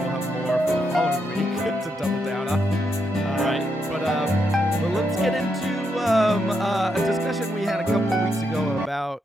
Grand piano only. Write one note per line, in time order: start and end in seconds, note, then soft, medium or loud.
0.00 0.65 D4 medium
0.00 0.67 C5 medium
0.00 0.68 E5 medium
0.66 1.55 C#4 soft
0.66 1.56 F4 soft
0.66 1.56 B4 soft
0.71 1.57 D#5 medium
1.56 3.33 G4 medium
1.56 3.34 B4 medium
1.56 3.35 E5 medium
3.35 4.91 D4 medium
3.35 4.91 A#4 medium
3.35 4.93 C5 medium
3.41 4.94 E5 medium
4.94 5.17 D4 soft
4.94 5.17 A#4 soft
4.94 5.18 C5 soft
4.94 5.18 D5 medium
5.15 6.93 F#4 medium
5.15 6.93 C#5 medium
5.15 6.94 E5 medium
6.94 7.84 D4 medium
6.94 7.85 G4 medium
6.98 7.86 B4 medium
6.98 7.87 E5 medium
7.84 8.74 C#4 medium
7.84 8.75 G4 soft
7.89 8.76 A4 soft
7.89 8.77 E5 medium
8.76 8.86 F#4 soft
8.76 8.86 E5 medium
8.76 8.86 C#6 medium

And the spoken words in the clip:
we'll have more for the following week to double down on. Uh, Right. but um but let's get into um, uh, a discussion we had a couple weeks ago about